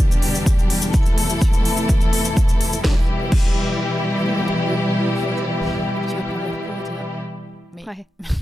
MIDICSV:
0, 0, Header, 1, 3, 480
1, 0, Start_track
1, 0, Key_signature, 1, "minor"
1, 0, Tempo, 476190
1, 947, Time_signature, 4, 2, 24, 8
1, 8360, End_track
2, 0, Start_track
2, 0, Title_t, "String section"
2, 0, Program_c, 0, 48
2, 0, Note_on_c, 0, 40, 76
2, 0, Note_on_c, 0, 47, 67
2, 0, Note_on_c, 0, 50, 68
2, 0, Note_on_c, 0, 55, 68
2, 0, Note_on_c, 0, 62, 71
2, 0, Note_on_c, 0, 67, 83
2, 906, Note_off_c, 0, 67, 0
2, 909, Note_off_c, 0, 55, 0
2, 928, Note_off_c, 0, 47, 0
2, 928, Note_off_c, 0, 50, 0
2, 928, Note_off_c, 0, 62, 0
2, 944, Note_on_c, 0, 52, 65
2, 944, Note_on_c, 0, 57, 66
2, 944, Note_on_c, 0, 64, 66
2, 945, Note_on_c, 0, 48, 65
2, 945, Note_on_c, 0, 69, 83
2, 2829, Note_off_c, 0, 40, 0
2, 2846, Note_off_c, 0, 48, 0
2, 2846, Note_off_c, 0, 52, 0
2, 2846, Note_off_c, 0, 57, 0
2, 2846, Note_off_c, 0, 64, 0
2, 2847, Note_off_c, 0, 69, 0
2, 2864, Note_on_c, 0, 47, 71
2, 2864, Note_on_c, 0, 52, 67
2, 2865, Note_on_c, 0, 55, 65
2, 2865, Note_on_c, 0, 64, 65
2, 2865, Note_on_c, 0, 67, 79
2, 7225, Note_off_c, 0, 47, 0
2, 7225, Note_off_c, 0, 52, 0
2, 7225, Note_off_c, 0, 67, 0
2, 7226, Note_off_c, 0, 55, 0
2, 7226, Note_off_c, 0, 64, 0
2, 8360, End_track
3, 0, Start_track
3, 0, Title_t, "Drums"
3, 116, Note_on_c, 9, 69, 41
3, 217, Note_off_c, 9, 69, 0
3, 225, Note_on_c, 9, 46, 104
3, 326, Note_off_c, 9, 46, 0
3, 350, Note_on_c, 9, 69, 77
3, 451, Note_off_c, 9, 69, 0
3, 467, Note_on_c, 9, 36, 118
3, 469, Note_on_c, 9, 69, 75
3, 567, Note_off_c, 9, 36, 0
3, 570, Note_off_c, 9, 69, 0
3, 593, Note_on_c, 9, 69, 40
3, 693, Note_off_c, 9, 69, 0
3, 706, Note_on_c, 9, 46, 91
3, 807, Note_off_c, 9, 46, 0
3, 824, Note_on_c, 9, 69, 81
3, 924, Note_off_c, 9, 69, 0
3, 942, Note_on_c, 9, 69, 62
3, 947, Note_on_c, 9, 36, 117
3, 1043, Note_off_c, 9, 69, 0
3, 1048, Note_off_c, 9, 36, 0
3, 1066, Note_on_c, 9, 69, 40
3, 1167, Note_off_c, 9, 69, 0
3, 1186, Note_on_c, 9, 46, 108
3, 1287, Note_off_c, 9, 46, 0
3, 1306, Note_on_c, 9, 69, 77
3, 1406, Note_off_c, 9, 69, 0
3, 1426, Note_on_c, 9, 69, 63
3, 1427, Note_on_c, 9, 36, 118
3, 1527, Note_off_c, 9, 36, 0
3, 1527, Note_off_c, 9, 69, 0
3, 1543, Note_on_c, 9, 69, 41
3, 1644, Note_off_c, 9, 69, 0
3, 1666, Note_on_c, 9, 46, 92
3, 1767, Note_off_c, 9, 46, 0
3, 1782, Note_on_c, 9, 69, 81
3, 1883, Note_off_c, 9, 69, 0
3, 1905, Note_on_c, 9, 69, 59
3, 1907, Note_on_c, 9, 36, 111
3, 2006, Note_off_c, 9, 69, 0
3, 2008, Note_off_c, 9, 36, 0
3, 2024, Note_on_c, 9, 69, 35
3, 2125, Note_off_c, 9, 69, 0
3, 2146, Note_on_c, 9, 46, 100
3, 2247, Note_off_c, 9, 46, 0
3, 2265, Note_on_c, 9, 69, 76
3, 2366, Note_off_c, 9, 69, 0
3, 2386, Note_on_c, 9, 69, 68
3, 2387, Note_on_c, 9, 36, 116
3, 2487, Note_off_c, 9, 36, 0
3, 2487, Note_off_c, 9, 69, 0
3, 2506, Note_on_c, 9, 69, 35
3, 2607, Note_off_c, 9, 69, 0
3, 2627, Note_on_c, 9, 46, 91
3, 2727, Note_off_c, 9, 46, 0
3, 2747, Note_on_c, 9, 69, 77
3, 2848, Note_off_c, 9, 69, 0
3, 2866, Note_on_c, 9, 36, 109
3, 2866, Note_on_c, 9, 38, 74
3, 2967, Note_off_c, 9, 36, 0
3, 2967, Note_off_c, 9, 38, 0
3, 3346, Note_on_c, 9, 49, 76
3, 3347, Note_on_c, 9, 36, 110
3, 3447, Note_off_c, 9, 36, 0
3, 3447, Note_off_c, 9, 49, 0
3, 8360, End_track
0, 0, End_of_file